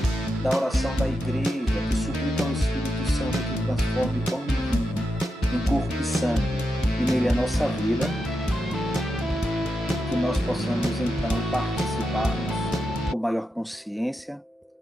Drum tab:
CC |x---------------|----------------|----------------|----------------|
RD |--x-x-x-x-x-x-x-|x-x-x-x-x-x-x-x-|x-x-x-x-x-x-x-x-|x-x-x-x-x-x-x-x-|
SD |----o-------o---|----o-------o---|----o-------o---|----o-------o---|
BD |o-----o-o-----o-|o-----o---o-----|o-----o-o-----o-|o-----o---o---o-|

CC |----------------|----------------|----------------|
RD |x-x-x-x-x-x-x-x-|x-x-x-x-x-x-x-x-|x-x-x-x-x-x-x-x-|
SD |----o-------o---|----o-------o---|----o-------o---|
BD |o-------o------o|o-------o------o|o-------o------o|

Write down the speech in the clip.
da oração da igreja que suplica ao Espírito Santo que transforme pão e vinho em corpo e sangue e nele a nossa vida, que nós possamos então participarmos com maior consciência,